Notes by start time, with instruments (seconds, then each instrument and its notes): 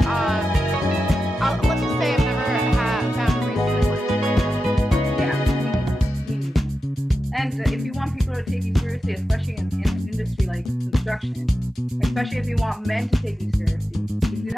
Already playing: french horn section E3 F#3 A#3, grand piano F#3 C#4 D#4 E4 G#4 A#4, string section E4 D#5 G#5
0.01 fingered electric bass F#1, kick, snare, shaker
0.14 closed hi-hat, shaker
0.28 fingered electric bass F#2, closed hi-hat, low conga, shaker
0.42 fingered electric bass F#2, closed hi-hat, shaker
0.54 fingered electric bass F#1, clean electric guitar A#4, kick, closed hi-hat, low conga, shaker
0.68 closed hi-hat, shaker
0.74 clean electric guitar C#5
0.81 fingered electric bass F#2, grand piano F#3 C#4 D#4 E4 G#4 C#5, closed hi-hat, low conga
0.91 clean electric guitar E5, shaker
0.96 fingered electric bass F#2, closed hi-hat
1.08 fingered electric bass F#2, clean electric guitar C#5, kick, snare, high conga, shaker
1.22 closed hi-hat, high conga, shaker
1.37 fingered electric bass A#1, open hi-hat
1.45 clean electric guitar A#4
1.49 closed hi-hat, shaker
1.62 fingered electric bass B1, grand piano B2 B3 D#4 G#4 A4 C#5, french horn section A3 B3 D#4, string section D#4 C#5 F#5, clean electric guitar A4, kick, closed hi-hat, muted conga, shaker
1.77 closed hi-hat, shaker
1.82 clean electric guitar C#5
1.90 fingered electric bass B2, closed hi-hat, muted conga
2.01 clean electric guitar B4, closed hi-hat, shaker
2.18 fingered electric bass B1, clean electric guitar A4, kick, snare, high conga, shaker
2.31 closed hi-hat, shaker
2.45 fingered electric bass B2, closed hi-hat, shaker
2.55 clean electric guitar A4, closed hi-hat, shaker
2.61 fingered electric bass B2
2.72 fingered electric bass B1, kick, closed hi-hat, low conga, shaker
2.86 closed hi-hat, shaker
3.00 fingered electric bass B2, closed hi-hat
3.13 fingered electric bass B2, closed hi-hat, shaker
3.27 fingered electric bass B2, clean electric guitar C#5, kick, snare, high conga, shaker
3.41 clean electric guitar B4, closed hi-hat, high conga, shaker
3.55 fingered electric bass G#1, grand piano G#3 G#4 B4 D#5 F#5, french horn section G#3 F#4 B4, string section B3 G#4 D#5, open hi-hat
3.67 clean electric guitar G#4, closed hi-hat, shaker
3.82 kick, closed hi-hat, muted conga, shaker
3.96 closed hi-hat, shaker
4.09 fingered electric bass G#2, clean electric guitar B4, closed hi-hat, muted conga
4.23 clean electric guitar C#5, closed hi-hat, shaker
4.37 fingered electric bass G#1, kick, snare, high conga, shaker
4.50 closed hi-hat, shaker
4.64 fingered electric bass G#2, clean electric guitar B4, closed hi-hat, low conga, shaker
4.77 fingered electric bass G#2, kick, closed hi-hat, shaker
4.91 fingered electric bass C#2, grand piano C#3 C#4 D#4 E4 B4, french horn section C#3 E3 B3 D#5, string section B3 G#4 D#5, clean electric guitar C#5, kick, closed hi-hat, muted conga, low conga, shaker
5.04 closed hi-hat, shaker
5.18 fingered electric bass C#3, clean electric guitar F#4, closed hi-hat, low conga
5.32 fingered electric bass C#3, closed hi-hat, shaker
5.46 fingered electric bass C#3, kick, snare, high conga, shaker
5.60 high conga, shaker
5.74 fingered electric bass B1, mid tom
5.87 floor tom, shaker
6.01 fingered electric bass C#2, kick, crash, muted conga, shaker
6.15 closed hi-hat, shaker
6.27 fingered electric bass C#3, closed hi-hat, muted conga, shaker
6.41 snare, closed hi-hat, shaker
6.56 fingered electric bass C#2, kick, snare, high conga, shaker
6.69 closed hi-hat, shaker
6.82 fingered electric bass C#3, closed hi-hat
6.96 fingered electric bass C#3, closed hi-hat, shaker
7.10 fingered electric bass C#2, kick, closed hi-hat, low conga, shaker
7.24 closed hi-hat, shaker
7.38 fingered electric bass C#3, closed hi-hat
7.51 fingered electric bass C#3, closed hi-hat, shaker
7.66 fingered electric bass C#3, kick, snare, high conga, shaker
7.79 closed hi-hat, high conga, shaker
7.93 fingered electric bass E1, closed hi-hat, shaker
8.06 closed hi-hat, shaker
8.20 fingered electric bass F#1, kick, closed hi-hat, muted conga, shaker
8.34 closed hi-hat, shaker
8.47 fingered electric bass F#2, closed hi-hat, muted conga, shaker
8.61 closed hi-hat, shaker
8.75 fingered electric bass F#1, kick, snare, high conga, shaker
8.89 closed hi-hat, shaker
9.03 fingered electric bass F#2, closed hi-hat, low conga
9.16 fingered electric bass F#2, closed hi-hat, shaker
9.30 fingered electric bass F#1, kick, closed hi-hat, muted conga, shaker
9.43 closed hi-hat, shaker
9.57 fingered electric bass F#2, closed hi-hat, low conga
9.71 fingered electric bass F#2, closed hi-hat, shaker
9.85 fingered electric bass F#2, kick, snare, high conga, shaker
9.98 closed hi-hat, high conga, shaker
10.13 fingered electric bass A#1, closed hi-hat, shaker
10.26 closed hi-hat, shaker
10.38 fingered electric bass B1, kick, closed hi-hat, muted conga, shaker
10.53 closed hi-hat, shaker
10.65 fingered electric bass B2, closed hi-hat, muted conga, shaker
10.80 closed hi-hat, shaker
10.93 fingered electric bass B1, kick, snare, high conga, shaker
11.07 closed hi-hat, shaker
11.21 fingered electric bass B2, closed hi-hat
11.35 fingered electric bass B2, closed hi-hat, shaker
11.49 fingered electric bass B1, kick, closed hi-hat, low conga, shaker
11.62 closed hi-hat, shaker
11.75 fingered electric bass B2, closed hi-hat
11.89 fingered electric bass B2, closed hi-hat, shaker
12.03 fingered electric bass B2, kick, snare, high conga, shaker
12.16 closed hi-hat, high conga, shaker
12.30 fingered electric bass G#1, closed hi-hat, shaker
12.43 closed hi-hat, shaker
12.57 kick, closed hi-hat, muted conga, shaker
12.71 closed hi-hat, shaker
12.85 fingered electric bass G#2, closed hi-hat, muted conga, shaker
12.99 snare, closed hi-hat, shaker
13.13 fingered electric bass G#1, kick, snare, high conga, shaker
13.27 closed hi-hat, shaker
13.40 fingered electric bass G#2, closed hi-hat, low conga, shaker
13.53 fingered electric bass G#2, kick, closed hi-hat, shaker
13.67 fingered electric bass G#1, kick, closed hi-hat, muted conga, low conga, shaker
13.80 closed hi-hat, shaker
13.94 fingered electric bass G#2, closed hi-hat, low conga
14.08 fingered electric bass G#2, closed hi-hat, shaker
14.21 fingered electric bass G#2, kick, snare, high conga, shaker
14.35 closed hi-hat, high conga, shaker
14.49 shaker